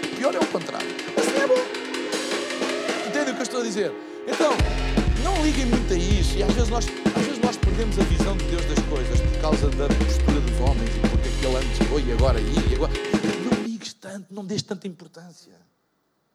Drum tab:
CC |--------------------------------|--------------------------------|--------------------------------|x-------------------------------|
RD |x---x-x-x---x---x-x-x---xxx-x---|x---x-x-x-----x-x-x-x---x---x-x-|--------------------------------|x---x-x-x-----x-x-x-x---x-------|
HH |--------------------------------|------------o-------------------|--------------------------------|------------o-------------------|
SD |--------o---------------ooo-o---|o-----------o---o-----o-----o---|--------------------------o-o-o-|--o-----o---------------o-------|
BD |o-o-------o-----------o-------o-|--------------------------------|--------------------------------|o---------o---------------------|

CC |--------------------------------|--------------------------------|--------------------------------|--------------------------------|
RD |x---x-x-x---x---x-x-x-xxx-x-x---|x---x-x-x---x-x-x-x-x---x---x-x-|x---x-x-x---x---x-x---x-x---x-x-|x---x-x-x-----x-x-x-x---x-------|
HH |--------------------------------|--------------------------------|--------------------------------|------------o-------------------|
SD |--------o-----------o-oo----o---|--o-----o---o-----------o-------|--------o-------o-o-----o-------|--o-----o---------------o-------|
BD |o-o-------o---------------------|o---------o---------------------|o-o-------o---------------------|o---------o---------------------|

CC |--------------------------------|
RD |x---x-x-x---x---x-x-x-xxx-x-x---|
HH |--------------------------------|
SD |--------o-----------o-oo----o---|
BD |o-o-------o---------------------|